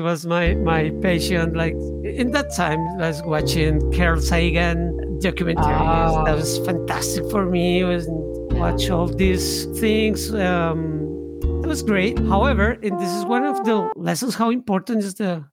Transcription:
0.43 D2 D4 F4 A4
0.48 C5
2.28 D5
2.50 F5
2.64 A5
2.86 F5
3.02 D5
3.23 C5
3.36 C2 D4 F4 G4
3.41 A#4
5.57 F1 D#4 F#4 A4 C5
6.28 A#1 D4 F4 A4
6.33 C5
8.50 A#1 D4 G4 G#4 C5
9.21 D#2 D4 F4 G4
9.26 A#4
11.42 D#2 C#4 F4 F#4 A#4
12.16 D2 C4 D4 F4 A4
12.91 F4
13.28 G4
13.64 A4

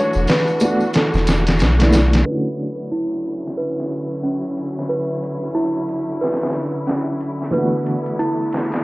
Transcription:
Already playing: E3 A3 D4 F#4 C#5
0.13 E1, tambourine
0.27 B4, snare, open hi-hat, tambourine
0.47 tambourine
0.60 A3 B3 D4, closed hi-hat, tambourine
0.64 F#4
0.80 tambourine
0.93 A4, snare, closed hi-hat, tambourine
1.14 E1, snare, tambourine
1.27 snare, closed hi-hat, tambourine
1.47 snare, closed hi-hat, tambourine
1.59 B1, snare, closed hi-hat, tambourine
1.79 A3 B3 D4 E4, snare, closed hi-hat, tambourine
1.92 A3 B3 D4 E4, snare, closed hi-hat, tambourine
2.13 snare, closed hi-hat, tambourine
2.24 D3 F#3 A3 C#4 E4 B4, closed hi-hat
2.29 E4 F#4
2.60 closed hi-hat
2.80 closed hi-hat
2.92 E4, closed hi-hat
3.26 closed hi-hat
3.47 snare
3.57 B4, closed hi-hat
3.80 snare
3.92 closed hi-hat
4.23 C#4, closed hi-hat
4.44 closed hi-hat
4.58 closed hi-hat
4.79 snare
4.89 B4, closed hi-hat
5.23 closed hi-hat
5.55 E4, open hi-hat
5.89 closed hi-hat
6.21 B4, snare, closed hi-hat
6.32 snare, closed hi-hat
6.42 snare, closed hi-hat
6.48 snare, closed hi-hat
6.55 snare, closed hi-hat
6.87 C#4, snare, closed hi-hat
7.21 closed hi-hat
7.42 snare
7.51 E3 A3 B3 B4, closed hi-hat
7.56 D3 F#4
7.87 closed hi-hat
8.06 closed hi-hat
8.19 E4, closed hi-hat
8.52 snare, closed hi-hat
8.72 snare, closed hi-hat

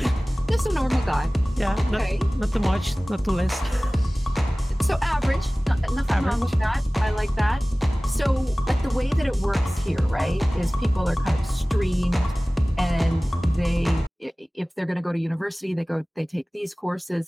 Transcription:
0.05 kick, clap, closed hi-hat, high woodblock
0.16 F1, clap, closed hi-hat
0.27 F1, open hi-hat
0.38 F1, closed hi-hat, high woodblock
0.48 kick, closed hi-hat
0.59 F#1, closed hi-hat, high woodblock
0.70 F#1, open hi-hat
0.81 F#1, closed hi-hat
0.92 kick, clap, closed hi-hat, high woodblock
1.02 F#1, closed hi-hat
1.13 F#1, open hi-hat, high woodblock
1.24 F#1, closed hi-hat
1.35 kick, closed hi-hat
1.46 F#1, open hi-hat, high woodblock
1.56 F#1, open hi-hat
1.67 F#1, closed hi-hat, high woodblock
1.78 kick, clap, closed hi-hat
1.89 F#1, closed hi-hat
2.00 F#1, open hi-hat, high woodblock
2.10 F#1, closed hi-hat
2.21 kick, closed hi-hat, high woodblock
2.32 F#1, closed hi-hat
2.43 F#1, open hi-hat
2.54 F#1, clap, closed hi-hat, high woodblock
2.64 kick, clap, closed hi-hat
2.75 F#2, closed hi-hat, high woodblock
2.86 F#1, open hi-hat
2.97 F#2, closed hi-hat
3.07 closed hi-hat, high woodblock
3.18 G#1, closed hi-hat
3.29 F#1, open hi-hat, high woodblock
3.40 C#2, closed hi-hat
3.51 clap, closed hi-hat
3.61 G#1, clap, closed hi-hat, high woodblock
3.72 G#1, open hi-hat
3.83 G#1, closed hi-hat, high woodblock
3.94 kick, closed hi-hat, crash
4.05 F1, closed hi-hat, high woodblock
4.15 F1, open hi-hat
4.26 F1, closed hi-hat, high woodblock
4.37 kick, clap, closed hi-hat
4.48 F1, closed hi-hat
4.59 F1, open hi-hat, high woodblock
4.69 F1, closed hi-hat
4.80 kick, closed hi-hat, high woodblock
4.91 F1, open hi-hat
5.02 F1, open hi-hat
5.13 F1, closed hi-hat, high woodblock
5.23 kick, clap, closed hi-hat
5.34 F1, closed hi-hat, high woodblock
5.45 F1, open hi-hat
5.56 F1, closed hi-hat
5.67 kick, closed hi-hat, high woodblock
5.77 F1, closed hi-hat
5.88 F1, open hi-hat, high woodblock
5.99 F1, closed hi-hat
6.10 kick, clap, closed hi-hat
6.20 F2, closed hi-hat, high woodblock
6.31 F1, open hi-hat
6.42 F2, closed hi-hat, high woodblock
6.53 kick, closed hi-hat
6.64 F1, closed hi-hat
6.74 F#1, open hi-hat, high woodblock
6.85 F1, closed hi-hat
6.96 kick, clap, closed hi-hat, high woodblock
7.07 F1, clap, closed hi-hat
7.18 F1, open hi-hat
7.28 F1, closed hi-hat, high woodblock
7.39 kick, closed hi-hat
7.50 F#1, closed hi-hat, high woodblock
7.61 F#1, open hi-hat
7.71 F#1, closed hi-hat
7.82 kick, clap, closed hi-hat, high woodblock
7.93 F#1, closed hi-hat
8.04 F#1, open hi-hat, high woodblock
8.15 F#1, closed hi-hat
8.25 kick, closed hi-hat
8.36 F#1, open hi-hat, high woodblock
8.47 F#1, open hi-hat
8.58 F#1, closed hi-hat, high woodblock
8.69 kick, clap, closed hi-hat
8.79 F#1, closed hi-hat
8.90 F#1, open hi-hat, high woodblock
9.01 F#1, closed hi-hat
9.12 kick, closed hi-hat, high woodblock
9.23 F#1, closed hi-hat
9.33 F#1, open hi-hat
9.44 F#1, closed hi-hat, high woodblock
9.55 kick, clap, closed hi-hat
9.66 F#2, closed hi-hat, high woodblock
9.77 F#1, open hi-hat
9.87 F#2, closed hi-hat
9.98 kick, closed hi-hat, high woodblock
10.09 F#1, closed hi-hat
10.20 F#2, open hi-hat, high woodblock
10.30 F#1, closed hi-hat
10.41 kick, clap, closed hi-hat
10.52 F#1, clap, closed hi-hat, high woodblock
10.63 F#1, open hi-hat
10.74 F#1, closed hi-hat, high woodblock
10.84 kick, closed hi-hat
10.95 F1, closed hi-hat, high woodblock
11.06 F1, open hi-hat
11.17 F1, closed hi-hat, high woodblock
11.28 kick, clap, closed hi-hat
11.38 F1, closed hi-hat
11.49 F1, open hi-hat, high woodblock
11.60 F1, closed hi-hat
11.71 kick, closed hi-hat, high woodblock
11.82 F1, open hi-hat
11.92 F1, open hi-hat
12.03 F1, closed hi-hat, high woodblock
12.14 kick, clap, closed hi-hat
12.25 F1, closed hi-hat, high woodblock
12.36 F1, open hi-hat
12.46 F1, closed hi-hat
12.57 kick, closed hi-hat, high woodblock
12.68 F1, closed hi-hat
12.79 F1, open hi-hat, high woodblock
12.90 F1, closed hi-hat
13.00 kick, clap, closed hi-hat
13.11 F2, closed hi-hat, high woodblock
13.22 F1, open hi-hat
13.33 F2, closed hi-hat, high woodblock
13.43 kick, closed hi-hat
13.54 F1, closed hi-hat
13.65 F#1, open hi-hat, high woodblock
13.76 F1, closed hi-hat
13.87 kick, clap, closed hi-hat, high woodblock
13.97 F1, clap, closed hi-hat

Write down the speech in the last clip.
Just a normal guy. yeah not, Okay. not too much not too less so average. No, nothing wrong with that. I like that. So, like the way that it works here, right, is people are kind of streamed and they if they're going to go to university they go they take these courses